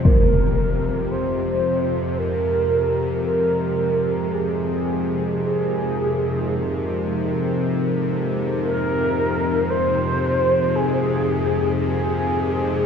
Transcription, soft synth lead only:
\new Staff \with { instrumentName = "Soft synth lead" } { \time 4/4 \key f \minor \tempo 4 = 56 bes'4 c''4 bes'4 bes'4 | aes'4 aes'2 r4 | bes'4 c''4 aes'4 aes'4 | }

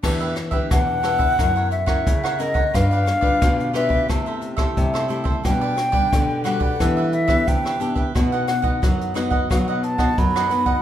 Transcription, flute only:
\new Staff \with { instrumentName = "Flute" } { \time 4/4 \key e \minor \tempo 4 = 89 r4 fis''4. e''4 dis''8 | f''4. e''8 r2 | g''4. fis''4 e''8 g''4 | r8 fis''8 r4 fis''8 a''8 b''4 | }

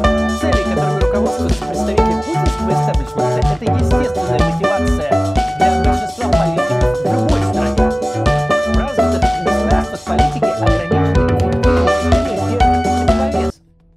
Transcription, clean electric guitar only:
\new Staff \with { instrumentName = "Clean electric guitar" } { \time 4/4 \key e \minor \tempo 4 = 124 <a d' fis'>8 r16 <a d' fis'>16 r8 <a d' fis'>8 r8 <a d' fis'>8 r16 <a d' fis'>16 <a d' fis'>16 r16 | <a d' fis'>8 r16 <a d' fis'>16 r8 <a d' fis'>8 r8 <a d' fis'>8 r8 <a d' fis'>8 | <g d' fis'>8 <g d' fis'>16 <g d' fis'>16 r8 <g d' fis'>8 r8 <g d' fis'>8 r8 <g d' fis'>8 | <g d' fis'>8 r16 <g d' fis'>16 r8 <g d' fis'>8 r8 <g d' fis'>8 r16 <g d' fis'>16 <g d' fis'>16 r16 |
<a d' fis'>8 <a d' fis'>16 <a d' fis'>16 r8 <a d' fis'>8 r8 <a d' fis'>8 r8 <a d' fis'>8 | <a d' fis'>8 r16 <a d' fis'>16 r8 <a d' fis'>8 r8 <a d' fis'>8 r16 <a d' fis'>16 <a d' fis'>16 r16 | r16 <g d' fis'>16 <g d' fis'>16 r8 <g d' fis'>16 <g d' fis'>8 r8 <g d' fis'>16 <g d' fis'>16 r8 <g d' fis'>8 | }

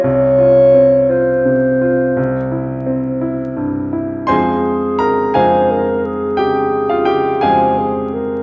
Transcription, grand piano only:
<<
  \new Staff \with { instrumentName = "Grand piano" } { \time 12/8 \key f \minor \tempo 4. = 57 c,8 f'8 c'8 f'8 c8 f'8 c,8 e'8 c'8 e'8 g,8 e'8 | <c'' aes'' c'''>4 <bes' bes''>8 <aes' f'' aes''>4. <g' g''>8. <f' f''>16 <g' g''>8 <aes' f'' aes''>4. | }
  \new Staff \with { instrumentName = "Grand piano" } { \time 12/8 \key f \minor r1. | <f, aes c' f'>4. <f, aes c' f'>2. <f, aes c' f'>4. | }
>>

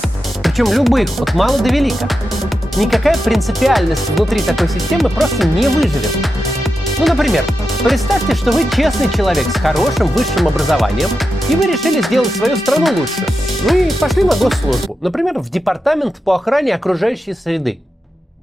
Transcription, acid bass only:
\new Staff \with { instrumentName = "Acid bass" } { \clef bass \time 4/4 \tempo 4 = 145 g16 r2 aes16 r16 b16 r16 aes16 r16 g16 | aes16 g16 b16 b16 r16 aes16 aes16 g16 aes16 g16 r16 b16 g16 r8. | g16 r2 aes16 r16 b16 r16 aes16 r16 g16 | aes16 g16 b16 b16 r16 aes16 aes16 g16 aes16 g16 r16 g16 g'16 g16 r8 |
g16 r2 aes16 r16 b16 r16 aes16 r16 g16 | aes16 g16 b16 b16 r16 aes16 aes16 g16 aes16 g16 r16 b16 g8 f16 r16 | g16 r2 aes16 r16 b16 r16 aes16 r16 g16 | aes16 g16 b16 b16 r16 aes16 aes16 g16 aes16 g16 r16 f16 d'16 r8 g16 |
g16 r2 aes16 r16 d'16 r16 aes16 r16 g16 | }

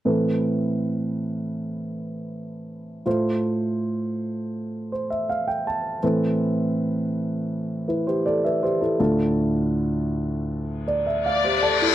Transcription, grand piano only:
\new Staff \with { instrumentName = "Grand piano" } { \time 4/4 \key a \minor \tempo 4 = 80 << { r1 | r2 r8 c''16 e''16 f''16 g''16 a''8 | r2 r8 <e' b'>16 <g' c''>16 <a' d''>16 <b' e''>16 <g' c''>16 <e' a'>16~ | <e' a'>16 r2 r16 d''16 e''16 f''16 <g' c''>16 <a' d'' a''>16 <e' a'>16 | } \\ { <a, e c' a' b'>1 | <a, a f' a' c''>1 | <a, e c' a' b'>1 | <d, a, d' f' a'>1 | } >> }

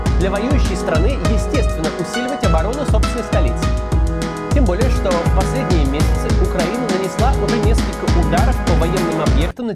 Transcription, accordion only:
<<
  \new Staff \with { instrumentName = "Accordion" } { \time 4/4 \key b \major \tempo 4 = 101 <dis fis' gis'>1 | <b, gis'>1 | <fis gis'>1~ | <fis gis'>1 | }
  \new Staff \with { instrumentName = "Accordion" } { \time 4/4 \key b \major <gis b>1~ | <gis b>1~ | <gis b>1~ | <gis b>1 | }
>>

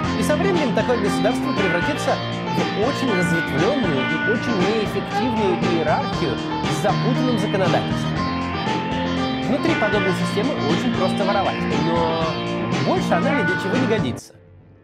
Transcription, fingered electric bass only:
\new Staff \with { instrumentName = "Fingered electric bass" } { \clef bass \time 4/4 \key bes \major \tempo 4 = 118 f,16 f,8 f8. f,8. d,8 r16 f,16 r16 bes,,8~ | bes,,16 bes,,16 r16 bes,,8 r16 bes,8 r16 f,16 r16 f,8 r16 bes,,16 bes,,16 | r16 bes,,8 bes,8. bes,,8. f,,8 r16 bes,,16 r16 bes,,8 | ees,16 ees,16 r16 ees,8 r16 ees8 r16 bes,,16 r16 bes,,8 r16 bes,,16 ees,16 |
f,16 f,8 f8. f,8. d,8 r16 c,16 r16 bes,,8~ | bes,,16 bes,,16 r16 bes,,8 r16 bes,8 r16 f,16 r16 f,8 r16 f,16 bes,,16 | r16 bes,,8 bes,8. bes,,8. g,,8 r16 bes,,16 r16 g,,8 | }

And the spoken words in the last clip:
И со временем такое государство превратится в очень разветвленную и очень неэффективную иерархию с запутанным законодательством. Внутри подобной системы очень просто воровать, но больше она ни для чего не годится.